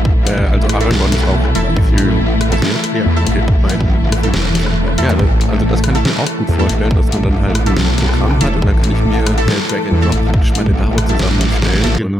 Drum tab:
HH |--x---xx--x---x-|--x---xx--x---x-|--x---xx--x---x-|--x---xx--x---x-|
SD |------r-o-or-r--|------r-o-r-----|------r-o-or-r--|------r-o-r-----|
BD |o--o------------|o---------------|o--o------------|o---------------|

HH |--x---xx--x---x-|--x---xx--x---x-|--x---xx--x---x-|
SD |------r-o-or-r--|------r-o-r-----|------r-o-o-oooo|
BD |o--o------------|o---------------|o--o------------|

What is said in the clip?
Äh, also Aragon ist auch Ethereum basiert? Ja. Okay. Beide sind Ethereum basiert. Ja, also das kann ich mir auch gut vorstellen, dass man dann halt ein Programm hat und dann kann ich mir per Drag and Drop praktisch meine DAO zusammenstellen genau.